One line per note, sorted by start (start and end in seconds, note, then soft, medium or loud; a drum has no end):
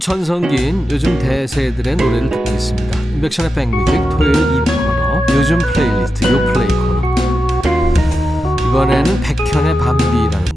0.10 kick soft
0.10 ride soft
0.43 0.56 D#3 medium
0.43 0.57 A#3 medium
0.43 0.57 C#4 medium
0.43 0.57 F#4 medium
0.57 1.35 A#1 medium
0.57 hi-hat pedal soft
0.57 ride medium
0.90 ride soft
1.04 1.34 D#3 soft
1.04 1.34 A#3 soft
1.04 1.35 C#4 soft
1.04 1.35 F#4 soft
1.04 kick soft
1.04 ride soft
1.52 2.30 A#1 medium
1.52 hi-hat pedal soft
1.52 ride soft
1.84 ride soft
1.99 2.28 A3 soft
1.99 2.28 E4 soft
1.99 2.29 G4 soft
1.99 2.29 C5 soft
1.99 kick soft
1.99 ride medium
2.31 3.31 G#3 soft
2.31 3.31 D#4 soft
2.31 3.32 F#4 medium
2.31 3.32 B4 soft
2.45 3.24 A#1 medium
2.45 hi-hat pedal soft
2.45 ride soft
2.78 ride soft
2.93 kick soft
2.93 ride soft
3.39 4.18 A#1 medium
3.39 hi-hat pedal soft
3.39 ride medium
3.73 4.16 F#4 medium
3.86 4.77 D#2 medium
3.86 5.19 D#3 soft
3.86 5.20 C#4 soft
3.86 5.20 F#4 medium
3.86 5.20 A#4 soft
3.86 kick soft
3.86 snare soft
3.86 ride soft
4.19 4.64 A#4 loud
4.19 kick soft
4.34 snare medium
4.34 hi-hat pedal medium
4.34 ride medium
4.66 5.64 C#5 loud
4.66 snare medium
4.66 ride medium
4.82 5.72 A#1 medium
5.28 snare medium
5.28 hi-hat pedal medium
5.28 ride medium
5.60 6.06 B4 medium
5.60 ride soft
5.75 6.65 G#1 medium
5.75 6.05 F#3 medium
5.75 6.05 B3 medium
5.75 6.05 D#4 medium
5.75 kick soft
5.75 ride medium
6.22 6.96 F#3 medium
6.22 6.97 B3 medium
6.22 6.97 D#4 medium
6.22 6.56 B4 medium
6.22 snare medium
6.22 hi-hat pedal medium
6.22 ride medium
6.54 6.99 G#4 medium
6.54 ride soft
6.69 7.59 B1 medium
6.69 kick soft
6.69 ride medium
7.03 7.60 F#4 medium
7.17 snare medium
7.17 hi-hat pedal soft
7.17 ride medium
7.49 ride soft
7.63 8.39 D#2 medium
7.63 7.93 D#3 soft
7.63 7.93 A#3 soft
7.63 7.93 C#4 soft
7.63 7.98 F4 medium
7.63 7.94 F#4 medium
7.63 kick soft
7.63 ride medium
7.95 8.45 D#4 medium
7.95 kick medium
7.95 ride medium
8.11 hi-hat pedal soft
8.43 8.57 D2 medium
8.43 9.02 F#4 medium
8.58 9.48 A#1 medium
8.58 kick soft
8.58 ride medium
8.92 9.04 D#3 medium
8.92 9.04 A#3 medium
8.92 9.05 C#4 medium
8.92 9.05 F#4 medium
9.05 snare medium
9.05 hi-hat pedal medium
9.05 ride medium
9.37 10.29 G#4 medium
9.37 ride soft
9.52 10.43 D#2 medium
9.52 kick soft
9.52 ride medium
9.99 snare medium
9.99 hi-hat pedal medium
9.99 ride medium
10.32 ride soft
10.46 10.51 A#1 medium
10.46 kick soft
10.46 ride medium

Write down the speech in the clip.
전성기인 요즘 대세들의 노래를 듣고 있습니다. 임백천의 백뮤직 토요일 2부 코너 요즘 플레이리스트 요플레이 코너입니다. 이번에는 백현의 밤비라는